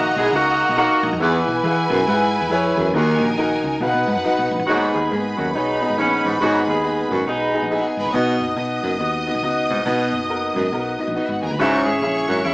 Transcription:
Already playing: A#1 D#3 A#3 D#4 F#4 A#4 D#5 F#5 A#5
0.16 B1 G#3 E4 G#4
0.33 C#2 D#3 A#3 D#4 F#4 A#4 F#5
0.69 B1
0.77 D#3 A#3 D#4 F#4 A#4 F#5
1.03 A#1
1.13 F2
1.20 E2 E3 E4 G#4 B4 F#5 G#5
1.48 B1
1.64 E3 E4 G#4 B4 F5
1.71 F#5
1.90 B1 F#2
2.07 G#2 E4 G4 B4 F#5
2.13 G#4
2.41 E2
2.50 F2 E4 G#4 B4 C#5
2.77 E2 F#2
2.94 D#2 D#3 D#4 F#4 A#4 F#5 G#5
3.20 A#1
3.37 D#4 F#4 A#4 F#5
3.64 C#2
3.80 B1 B2 D#4 F#4 B4 F5 F#5
3.87 F#5
3.94 B2
4.07 G#2
4.16 F#2
4.24 D#4 F#4 B4 F#5
4.39 B1
4.51 A#1
4.59 A1
4.66 G#1 G#2 F#3 A#3 D#4 F#4 G#4 B4 D#5 B5
4.73 B3
4.94 D#2 D#3 B3 G#4
5.11 G#2 A#3 D#4 G#4 D#5
5.16 B3
5.37 D#2 F#2 F#3 D#4 F#4
5.54 B1 B2 G#3 B3 D#4 G#4 C#5
5.81 B3 D#4 G#4 D#5
5.90 G#1
5.97 A#1 G#2 D#3 A#3 C#4 D#4 G#4 D#5
6.02 B3
6.24 A1 G#2
6.40 G#1 G#2 F#3 B3 D#4 F#4 G#4 D#5
6.67 D#2 D#3 B3 G#4
6.83 B3 D#4 G#4 D#5
7.10 G#1 F#2 F#3 D#4 F#4
7.27 B1 B2 G#3 B3 D#4 G#4 D#5
7.54 B3 D#4 G#4 D#5
7.62 A#1
7.70 B3 D#4 E4 G#4 D#5 E5
7.80 F#4 F#5
7.86 G#4 G#5
7.97 G#1 A#4 B4 A#5 B5
8.05 C2
8.09 B3 C#5 C#6
8.13 B1 B2 D#4 F#4 D#5 D#6
8.40 F#1
8.56 B2 B3 D#4 F#4 D#5
8.83 F#1 F#2
8.99 D#2 B3 D#4 F#4 D#5
9.27 B3 D#4 F#4 D#5
9.35 B1
9.43 C#2 B3 D#4 F#4 D#5
9.69 C2 G#2
9.85 B1 B2 B3 D#4 F#4 D#5
10.13 F#1
10.29 B3 D#4 F#4 A#4
10.55 G#1 F#2
10.72 B1 B3 D#4 F#4 A#4
10.98 B3 D#4 F#4 D#5, muted picked electric bass stroke
11.08 A#1
11.15 B3 D#4 F#4 D#5
11.25 G#1 E4 F#4 E5 F#5
11.42 D#2 G#4 A#4 G#5 A#5
11.50 D2 B4 B5
11.58 C#2 G#2 C#3 F#3 C#4 D#4 E4 F#4 G#4 C#5 E5 C#6
11.85 G#1 E3 C#4 G#4
12.02 A#1 C#4 E4 G#4 E5
12.28 G#1 F#2 F#3 D#4 F#4
12.44 E2 C#3 G#3 C#4 E4 G#4 E5

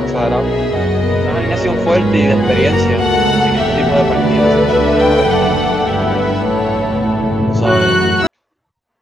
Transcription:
Already playing: C#2 C#3 E4 G#4 A#4 C#5
0.16 B1 B2 D#4 G#4 B4
0.43 E5
0.73 F#1 F#2 C#4 F#4 D#5
1.01 B3 A#4
1.30 A#1 A#2 C#4 F#4 C#5
1.52 D#5
1.62 C#5
1.69 B4
1.78 C#5
1.87 G#1 G#2 C#4 F4 G#4 B4
2.17 B3 G#4
2.44 F#1 F#2 A#3 F#4 A#4 F#5
2.73 A#5
2.99 C#2 A4 F#5
3.04 A3
3.31 A3
3.57 E1 E2 G4 E5
3.87 G4 A4
4.13 D2 D3 B3 F#4 B4 D5
4.44 A4
4.69 D2 D3 A3 A4 E5
4.99 G5
5.27 F#1 F#2 A3 D4 A4 F#5
5.85 G1 G2 B3 E4 G4 E5
5.93 F#5
6.02 E5
6.10 F#5
6.15 B4 E5
6.44 A1 A2 A3 E4 A4 C#5
6.53 A2
6.60 A2
6.69 A2
6.76 A2
6.93 A2
6.99 A2
7.08 A2
7.16 A2
7.23 A2
7.31 A2
7.39 A2
7.47 A2
7.55 A2
7.64 F#2 F#3 F#4 F#5 F#6
8.22 E2 E3 E4 E5 E6

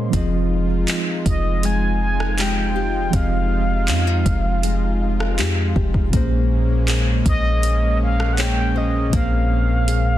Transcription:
Already playing: A#2 A#3 G#4 C5 C#5 D#5
0.10 F1 F3 G#3 C4 D#4 F4, kick, closed hi-hat
0.15 G#4 D#5
0.88 D#4, clap, closed hi-hat
1.26 F1 D#5, kick, closed hi-hat
1.63 G#3 G#5, closed hi-hat
2.03 G#5
2.20 cross-stick
2.38 G#3 D#4 G4 G5, clap, closed hi-hat
2.76 G4
3.10 F1 F3 C4 G4, kick, closed hi-hat
3.15 G#4 D#5 F5
3.88 F2 C#4, clap, closed hi-hat
4.07 D#4
4.26 F1, kick, closed hi-hat
4.63 G#3, closed hi-hat
5.20 cross-stick
5.38 F2 G#3 D#4 G4, clap, closed hi-hat
5.76 F1 G4, kick
5.94 F1, kick
6.10 A#1 A#2 G#3 A#3 C#4, kick, closed hi-hat
6.15 G#4 C5
6.88 G#4, clap, closed hi-hat
7.26 A#1 D#5, kick, closed hi-hat
7.63 C#4, closed hi-hat
8.03 F5
8.20 cross-stick
8.33 F#5
8.38 C#4 G#4 C5 G5, clap, closed hi-hat
8.76 C5 D#5
9.10 A#1 A#2 A#3 C4, kick, closed hi-hat
9.15 G#4 C5 F5
9.20 C#4
9.88 G#4, closed hi-hat

